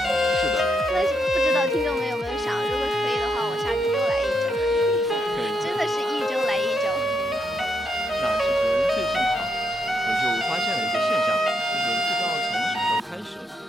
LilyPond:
\new Staff \with { instrumentName = "Violin" } { \time 4/4 \key f \phrygian \tempo 4 = 55 <c'' f''>8 ees''16 des''16 c''8 bes'8 aes'4~ aes'16 bes'16 des''16 c''16 | bes'8 aes'4 c''8 des''8 ees''16 ges''16 f''16 ees''16 des''8 | ees''16 ges''16 f''8 ges''8 f''8 ees''8 f''4 ges''16 bes''16 | }